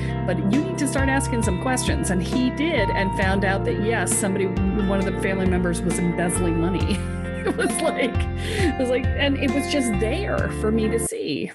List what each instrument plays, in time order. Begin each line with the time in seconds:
Already playing: fingered electric bass C2, tonewheel organ C3 E3 G3 A#3 E4, clean electric guitar C3
0.09 clean electric guitar A#3
0.53 clean electric guitar E4, snare, closed hi-hat
0.98 fingered electric bass C2, clean electric guitar A#4, kick
1.43 clean electric guitar E4, kick, closed hi-hat
1.87 fingered electric bass C2, clean electric guitar A#3, kick
2.32 clean electric guitar E4, snare, closed hi-hat
2.77 fingered electric bass A1, clean electric guitar A#4
3.22 fingered electric bass A#1, clean electric guitar A#2, tonewheel organ D3 F3 F4 A4, kick, closed hi-hat
3.68 clean electric guitar A#3
4.12 clean electric guitar D4, snare, closed hi-hat
4.57 fingered electric bass A#1, clean electric guitar G4, kick
4.79 clean electric guitar A4
5.01 clean electric guitar D4, tonewheel organ G4, closed hi-hat
5.46 fingered electric bass A#1, clean electric guitar A#3, kick
5.90 clean electric guitar D4, snare, closed hi-hat
6.35 fingered electric bass G1, clean electric guitar A4
6.80 fingered electric bass F1, clean electric guitar F3, tonewheel organ G3 C4 F4, kick, closed hi-hat
7.25 clean electric guitar C4
7.66 clean electric guitar F4, synth bell F5, snare
7.70 closed hi-hat
8.14 fingered electric bass F1, clean electric guitar G4, kick
8.58 clean electric guitar F4, synth bell G5, kick, closed hi-hat
9.04 fingered electric bass F1, clean electric guitar C4, kick
9.48 clean electric guitar F4, snare, closed hi-hat
9.93 fingered electric bass C2, clean electric guitar G4
10.38 fingered electric bass D2, clean electric guitar D3, tonewheel organ D3 F3 A3, kick, closed hi-hat
10.83 clean electric guitar C4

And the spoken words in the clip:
But you need to start asking some questions. And he did and found out that yes, somebody, one of the family members was embezzling money. it was like it was like and it was just there for me to see